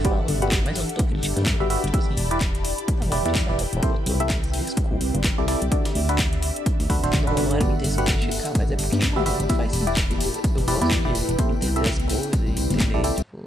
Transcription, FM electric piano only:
X:1
M:4/4
L:1/16
Q:"Swing 16ths" 1/4=127
K:G
V:1 name="FM electric piano"
[G,FGBd] z2 [G,FGBf] z8 z [G,FGBe] [FGBe] z | [E,EGBe] z2 [E,EGBd] z6 [E,EGBd] [E,EGBd] z [E,EGBd] z2 | [C,EGAc] z2 [C,EGAe] z8 z [C,EGAd] [EGAd] z | [D,DFAd] z2 [D,DFAB] z6 [D,DFAB] [D,DFAc] z [D,DFAB] z2 |
[G,FGBd] z2 [G,FGBf] z8 z [G,FGBe] [FGBe] z | [E,EGBe] z2 [E,EGBd] z6 [E,EGBd] [E,EGBd] z [E,EGBd] z2 | [C,EGAc] z2 [C,EGAe] z8 z [C,EGAd] [EGAd] z |]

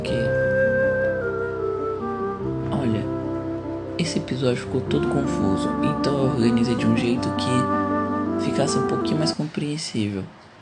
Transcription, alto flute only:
X:1
M:3/4
L:1/16
Q:1/4=78
K:Ddor
V:1 name="Alto flute"
c6 _B2 A2 G2 | E8- E2 z2 | F2 D6 B,2 D C | D6 E2 G2 E2 |]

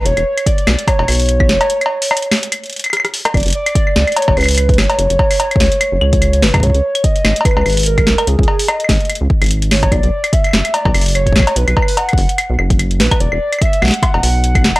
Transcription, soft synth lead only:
X:1
M:4/4
L:1/8
Q:"Swing 16ths" 1/4=146
K:Emix
V:1 name="Soft synth lead"
c2 d2 c4- | c6 z2 | d d3 c B2 c- | c6- c B |
c2 ^d2 B2 ^A2 | G2 ^d2 z3 c | d2 e2 d2 c2 | B2 f2 z3 B |
d2 e f4- f |]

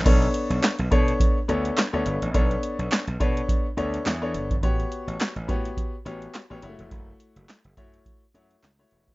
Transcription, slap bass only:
X:1
M:4/4
L:1/16
Q:"Swing 16ths" 1/4=105
K:Bm
V:1 name="Slap bass" clef=bass
B,,,2 z B,,, z B,,, B,,2 z2 D,,2 z D,, G,,, A,,, | B,,,2 z B,,, z B,,, B,,2 z2 D,,2 E,,2 G,,,2 | A,,,2 z A,,, z A,,, A,,2 z2 A,,,2 z A,,, F,,, E,,, | F,,,2 z F,,, z F,,, F,,2 z2 F,,2 C,,2 E,,,2 |]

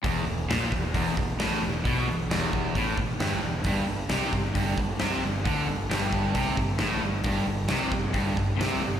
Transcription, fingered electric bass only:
X:1
M:4/4
L:1/8
Q:1/4=133
K:Em
V:1 name="Fingered electric bass" clef=bass
E,,, E,,, ^A,,, E,,, E,,, E,,, =A,,, E,,, | B,,, E,,, E,,,2 A,,, E,,, G,,, E,,, | G,,, G,,, C,, G,,, G,,, G,,, C,, G,,, | D,, G,,, G,,,2 C,, G,,, A,,, G,,, |
G,,, G,,, C,, G,,, G,,, G,,, C,, G,,, |]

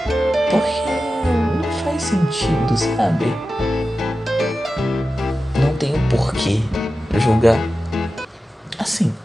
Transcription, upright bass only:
X:1
M:3/4
L:1/8
Q:"Swing" 1/4=153
K:Am
V:1 name="Upright bass" clef=bass
D,,6 | E,,6 | A,,,6 | A,,,6 |
C,,6 | B,,,2 ^C,,2 ^D,,2 | E,,6 |]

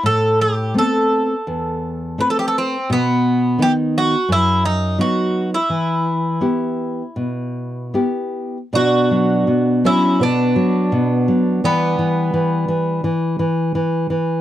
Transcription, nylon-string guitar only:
X:1
M:4/4
L:1/8
Q:1/4=84
K:Em
V:1 name="Nylon-string guitar" clef=bass
A,,2 [A,B,C]2 E,,2 [A,CB]2 | B,,2 [^D,B,^D]2 F,,2 [F,B,D]2 | E,2 [B,EG]2 B,,2 [B,EG]2 | [K:Bm] B,, F, B,, F, B,, F, B,, F, |
E, E, E, E, E, E, E, E, |]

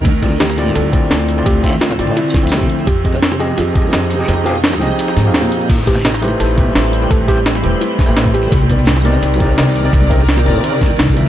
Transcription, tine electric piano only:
X:1
M:4/4
L:1/16
Q:1/4=170
K:Am
V:1 name="Tine electric piano"
z2 [D,CEFd] z3 [D,CEFd]4 [D,CEFd]4- [D,CEFd] [D,CEFd]- | [D,CEFd]2 [D,CEFe] z3 [D,CEFd]4- [D,CEFd] [D,F,CEe]4- [D,F,CEe] | z2 [F,CG_A_e] z3 [F,CGAe]4 [F,CGAe]4- [F,CGAe] [F,CGAe]- | [F,CG_A_e]2 [F,CGAf] z3 [F,CGAe]4- [F,CGAe] [F,CGAf]4- [F,CGAf] |
z2 [A,EGBc] z3 [A,EGBc]4 [A,EGBc]4- [A,EGBc] [A,EGBc]- | [A,EGBc]2 [A,EGBc] z3 [A,EGBc]4- [A,EGBc] [A,EGBc]4- [A,EGBc] | z2 [C,C_E_Bd] z3 [C,CEBd]4 [C,CEBd]4- [C,CEBd] [C,CEBd]- | [C,C_E_Bd]2 [C,CEB_e] z3 [C,CEBd]4- [C,CEBd] z3 [D,C=EF=e]2 |]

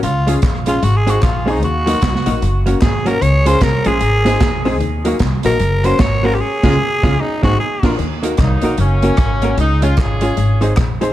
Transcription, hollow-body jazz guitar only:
X:1
M:4/4
L:1/8
Q:"Swing" 1/4=151
K:Ebdor
V:1 name="Hollow-body jazz guitar"
z [A,DFA] z [A,DFA] z [A,CEA] z [A,CEA] | z [G,B,EG] z [G,B,EG] z [G,B,DG] z [G,B,DG] | z [A,DFA] z [A,DFA] z [A,CEA] z [A,CEA] | z [G,B,EG] z [G,B,EG] z [G,B,DG] z [G,B,DG] |
z [A,DFA] z [A,DFA] z [A,CEA] z [B,=DFB] | z [B,EGB] z [B,EGB] z [B,DGB] z [B,DGB] | z [A,DFA] z [A,DFA] z [A,CEA] z [A,CEA] |]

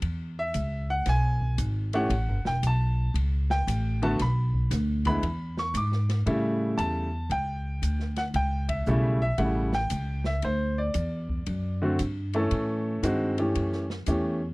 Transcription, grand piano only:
X:1
M:4/4
L:1/16
Q:"Swing" 1/4=115
K:Amix
V:1 name="Grand piano"
z2 e4 f2 ^g4 z2 f2- | f2 g2 a4 z2 g4 a2 | b4 z2 b4 c'2 d'3 z | z4 a4 g6 f2 |
g2 e4 e2 f2 g4 e2 | =c2 d8 z6 | z16 |]
V:2 name="Grand piano"
z12 z2 [E,A,CG]2 | z12 z2 [D,A,B,F]2 | z6 [D,^G,B,E]2 z8 | [C,G,A,E]6 z8 z2 |
z4 [C,G,A,E]2 z2 [C,G,A,E]2 z6 | z8 z2 [D,A,=CF]2 z2 [E,A,^CA]2- | [E,A,CA]4 [^D,^G,=CF]2 [E,A,^C=G]4 z2 [E,A,CG]2 z2 |]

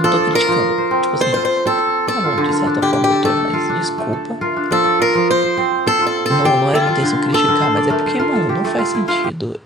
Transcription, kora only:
X:1
M:4/4
L:1/16
Q:"Swing 16ths" 1/4=103
K:F
V:1 name="Kora"
[DB] d F3 c3 c F3 z2 d F- | F B D3 A3 A D3 A2 B D- | D d F3 c3 c F3 c2 d F- | F z d B c d B c B A G A F E F G |]
V:2 name="Kora"
F,2 z F,2 z C2 A2 z C2 z A2 | D,2 z D,2 z A,2 F2 z A,2 z F2 | F,2 z F,2 z C2 A2 z C2 z A2 | D,2 z D,2 z A,2 F2 z A,2 z F2 |]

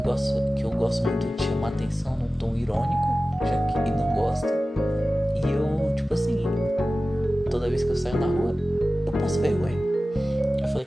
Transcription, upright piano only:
X:1
M:4/4
L:1/8
Q:"Swing 16ths" 1/4=89
K:Gblyd
V:1 name="Upright piano"
z3 [=A,DG_A] [=A,DG_A] z3 | z2 [B,EAd] [B,EAd]2 [B,EAd] [B,EAd] z | [B,EAd] z2 [=A,DG_A] [=A,DG_a] z3 | [F,B,EA] z2 [F,B,EA]3 z2 |]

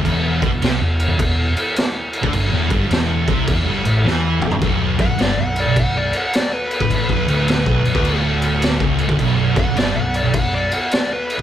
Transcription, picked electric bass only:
X:1
M:4/4
L:1/16
Q:"Swing" 1/4=105
K:Bm
V:1 name="Picked electric bass" clef=bass
E,,,2 B,,, E,,, =C,, E,,,2 E,,, E,,,2 z4 z D,, | G,,, E,,, G,,,2 E,,,2 =C,,2 E,,, G,,, A,,,2 E,,2 E,,, G,,, | B,,,,2 F,,, B,,,, G,,, B,,,,2 B,,,, B,,,,2 z4 z A,,,- | A,,, B,,,, D,,,3 B,,,, B,,,, D,,,6 C,,,2 D,,, |
B,,,,2 F,,, B,,,, G,,, B,,,,2 B,,,, B,,,,2 z4 z A,,, |]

